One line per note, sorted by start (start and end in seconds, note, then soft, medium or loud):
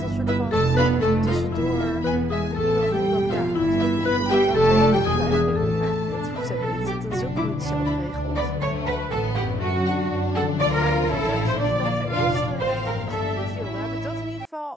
0.00 0.44 G1 loud
0.00 0.54 G2 medium
0.00 0.54 G3 medium
0.00 0.54 B4 medium
0.26 0.36 E4 medium
0.26 0.54 G4 medium
0.26 0.35 B4 medium
0.26 0.36 E5 medium
0.51 0.94 F1 loud
0.51 1.01 F2 medium
0.51 0.60 A3 loud
0.51 0.75 A4 loud
0.51 0.63 A4 loud
0.51 0.75 A5 loud
0.76 1.02 B3 loud
0.76 1.04 D4 medium
0.76 0.85 D4 medium
0.76 0.85 F4 medium
0.76 1.27 A4 medium
0.76 0.88 B4 loud
0.76 1.00 B4 loud
0.76 0.86 F5 medium
0.76 0.85 B5 loud
1.01 1.45 F1 medium
1.01 1.55 F2 medium
1.01 1.27 A3 loud
1.01 1.25 A4 loud
1.01 1.13 A4 loud
1.01 1.10 A5 loud
1.26 1.53 F3 medium
1.26 1.35 D#4 medium
1.26 1.55 D#4 medium
1.26 1.38 F4 loud
1.26 1.51 F4 medium
1.26 1.35 F4 medium
1.26 1.78 A4 medium
1.26 1.37 D#5 medium
1.26 1.35 F5 medium
1.52 1.96 E1 medium
1.52 2.03 E2 medium
1.52 2.04 E3 medium
1.52 2.03 E4 loud
1.52 2.00 E4 medium
1.52 2.03 E5 medium
1.78 1.87 C4 medium
1.78 2.29 E4 soft
1.78 1.87 A4 medium
1.78 2.07 A4 medium
1.78 1.87 E5 medium
2.04 2.47 E1 medium
2.04 2.57 E2 medium
2.04 2.29 B3 medium
2.04 2.16 B4 medium
2.04 2.28 B4 medium
2.04 2.14 G#5 medium
2.04 2.12 B5 medium
2.30 2.55 G#3 medium
2.30 2.38 B3 medium
2.30 4.29 E4 soft
2.30 2.38 G#4 medium
2.30 2.41 G#4 medium
2.30 2.54 G#4 medium
2.30 2.58 G#4 soft
2.30 2.40 E5 medium
2.30 2.55 G#5 medium
2.55 2.98 A1 medium
2.55 3.58 A2 medium
2.55 2.93 A3 medium
2.55 2.90 A4 medium
2.55 2.94 A4 loud
2.55 2.92 A5 medium
2.80 2.89 C4 medium
2.80 3.58 C4 medium
2.80 2.88 A4 medium
2.80 2.89 E5 medium
2.92 3.31 G3 medium
2.92 3.28 G4 medium
2.92 3.29 G4 medium
2.92 3.30 G5 medium
3.05 3.48 E1 medium
3.05 3.58 A4 medium
3.30 3.56 F3 medium
3.30 3.39 C4 medium
3.30 3.54 F4 loud
3.30 3.54 F4 medium
3.30 3.39 A4 medium
3.30 3.58 C5 medium
3.30 3.39 E5 medium
3.30 3.56 F5 medium
3.55 3.98 G1 medium
3.55 4.57 G2 medium
3.55 4.05 E3 medium
3.55 4.04 E4 loud
3.55 4.02 E4 medium
3.55 4.05 E5 loud
3.80 4.57 B3 medium
3.80 3.89 B3 medium
3.80 3.89 B4 medium
3.80 3.88 E5 medium
4.04 4.48 G1 loud
4.04 4.14 B3 loud
4.04 4.28 B4 loud
4.04 4.57 B4 medium
4.04 4.17 B4 loud
4.04 4.30 B5 loud
4.29 4.55 G3 loud
4.29 4.38 B3 medium
4.29 4.57 E4 medium
4.29 4.53 G4 loud
4.29 4.42 G4 loud
4.29 4.38 B4 medium
4.29 4.39 E5 medium
4.29 4.55 G5 loud
4.54 4.98 F1 loud
4.54 5.08 F2 loud
4.54 4.93 A3 loud
4.54 4.90 A4 loud
4.54 4.93 A4 loud
4.54 4.92 A5 loud
4.80 5.58 D4 medium
4.80 4.89 D4 medium
4.80 4.89 A4 medium
4.80 5.30 D5 medium
4.80 4.88 D5 medium
4.93 4.98 G3 medium
4.93 5.05 G4 medium
4.93 4.99 G4 loud
4.93 5.06 G5 medium
5.05 5.48 E1 loud
5.05 5.58 E2 medium
5.05 5.14 G#3 loud
5.05 5.29 G#4 loud
5.05 5.17 G#4 loud
5.05 5.30 G#5 loud
5.30 5.40 G#3 medium
5.30 5.40 D4 medium
5.30 6.62 E4 medium
5.30 5.55 G#4 medium
5.30 5.58 G#4 loud
5.30 5.40 B4 medium
5.30 5.59 D5 medium
5.30 5.40 E5 medium
5.30 5.39 G#5 medium
5.55 6.00 A1 medium
5.55 6.62 A2 medium
5.55 6.33 A3 medium
5.55 6.30 A4 medium
5.55 6.35 A4 medium
5.55 6.34 A5 medium
5.82 6.62 A3 soft
5.82 5.90 C4 medium
5.82 5.90 A4 medium
5.82 5.91 E5 medium
6.08 6.52 E1 medium
6.08 6.33 D4 medium
6.08 6.62 C5 soft
6.34 6.61 C4 medium
6.34 6.62 A4 soft
6.34 6.59 B4 medium
6.34 6.44 B4 medium
6.34 6.43 E5 soft
6.43 7.54 B2 medium
6.47 7.47 F#3 soft
6.52 7.52 D4 soft
6.56 7.56 B4 soft
6.61 7.03 B1 medium
6.61 6.86 A4 medium
6.61 6.70 A4 medium
6.86 6.94 G4 medium
6.86 6.95 G4 medium
6.86 6.95 D6 medium
7.11 7.53 F#1 medium
7.11 7.58 D4 medium
7.11 7.19 F#4 medium
7.11 7.20 F#4 medium
7.37 7.45 E4 medium
7.37 7.44 D6 medium
7.44 8.41 D3 medium
7.48 8.46 F#3 medium
7.53 8.50 D4 medium
7.57 8.61 B4 medium
7.61 8.03 D2 medium
7.61 7.69 B3 medium
7.61 8.10 D4 medium
7.86 7.94 E4 medium
7.86 7.94 B5 medium
8.10 8.53 D2 medium
8.10 8.35 D4 medium
8.36 8.61 B3 medium
8.36 8.44 D5 medium
8.36 8.45 D5 medium
8.36 8.44 B5 medium
8.43 9.53 D3 medium
8.47 9.45 F#3 medium
8.52 9.50 D4 medium
8.56 9.54 A4 medium
8.61 9.02 D2 medium
8.61 9.09 A3 medium
8.61 8.69 C#5 loud
8.61 8.70 C#5 medium
8.87 8.95 B4 loud
8.87 9.11 B4 medium
8.87 8.94 F#5 medium
9.10 9.52 A1 medium
9.10 9.59 B3 medium
9.10 9.19 A4 medium
9.10 9.19 A4 loud
9.36 9.44 G4 medium
9.36 9.44 F#5 medium
9.42 10.52 F#2 medium
9.47 10.55 F#3 medium
9.51 10.49 D4 medium
9.55 10.54 A4 medium
9.60 10.01 F#2 loud
9.60 9.68 A3 medium
9.60 10.09 F#4 loud
9.60 10.09 F#4 medium
9.85 10.58 D4 loud
9.85 9.93 F#5 medium
10.10 10.51 F#2 medium
10.35 10.43 A4 loud
10.35 10.43 A4 medium
10.35 10.43 F#5 medium
10.41 11.52 D3 medium
10.46 11.45 F3 medium
10.50 12.57 D4 medium
10.55 11.59 A4 medium
10.59 11.01 D2 medium
10.59 11.10 F4 loud
10.59 10.72 D5 loud
10.59 10.65 D5 loud
10.72 11.09 A#4 medium
10.72 11.02 A#4 loud
10.85 10.93 F5 medium
11.03 11.10 A#4 medium
11.09 11.51 A1 medium
11.09 11.59 E4 loud
11.09 11.47 A4 loud
11.09 11.47 A4 medium
11.35 11.43 F5 medium
11.41 12.53 A#2 medium
11.46 12.45 F3 medium
11.46 11.53 C5 loud
11.46 11.60 C5 medium
11.51 12.50 F4 medium
11.55 12.59 A#4 medium
11.59 12.01 A#1 medium
11.59 11.67 D4 medium
11.59 12.08 D5 loud
11.59 12.09 D5 medium
11.85 11.93 A#3 medium
11.85 11.93 F5 medium
12.10 12.51 F1 medium
12.10 12.59 D4 medium
12.10 12.34 F4 loud
12.10 12.34 F5 loud
12.35 12.43 D5 medium
12.35 12.43 F5 medium
12.42 13.04 A2 medium
12.46 13.06 F3 medium
12.51 13.08 F4 soft
12.55 13.09 C4 medium
12.55 13.10 C5 medium
12.55 13.07 F5 medium
12.60 13.07 A1 medium
12.60 12.85 C5 medium
12.60 12.68 C5 medium
12.85 12.93 A#4 medium
12.85 13.10 A#4 medium
12.92 13.55 G2 medium
12.97 13.57 A#3 soft
13.01 13.51 E4 soft
13.06 14.45 E5 soft
13.10 13.62 G1 medium
13.10 13.62 D4 medium
13.10 13.36 A4 medium
13.10 13.61 E5 medium
13.36 13.44 G4 medium
13.36 13.45 G4 medium
13.44 14.45 A2 soft
13.48 14.45 A3 soft
13.53 14.45 E4 soft
13.57 14.12 E4 medium
13.57 14.45 C#5 soft
13.62 14.45 A1 medium
13.62 14.09 C#4 medium
13.62 14.13 E4 medium
13.62 14.43 E5 medium
14.14 14.22 E4 medium
14.39 14.45 C#4 medium
14.39 14.45 G5 medium